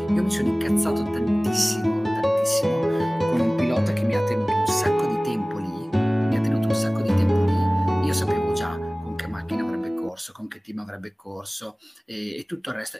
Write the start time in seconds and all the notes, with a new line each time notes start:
Already playing: E2 E4 G#4 B4
0.08 G#3
0.46 E4
0.69 G#3
0.87 G#4
1.05 E4
1.27 G#3
1.46 A2 F#4
1.84 E4
2.05 A4
2.23 C#5
2.63 E3 E4 B4
2.83 G#4
3.00 A4
3.20 B4
3.39 C#5
3.59 D5
3.76 G#2 C#5
4.13 B4
4.48 A4
4.68 F#4
4.85 E3 D4 G#4
5.92 A2 A3 C#4 F#4
6.32 E4
6.70 C#5
7.08 F#2 A3 D4 B4
7.29 G#4
7.48 A4
7.88 F#4
8.27 E2 G#4
9.51 B3 E4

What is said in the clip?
Io mi sono incazzato tantissimo, tantissimo con un pilota che mi ha tenuto un sacco di tempo lì, mi ha tenuto un sacco di tempo lì, io sapevo già con che macchina avrebbe corso, con che team avrebbe corso e, e, tutto il resto.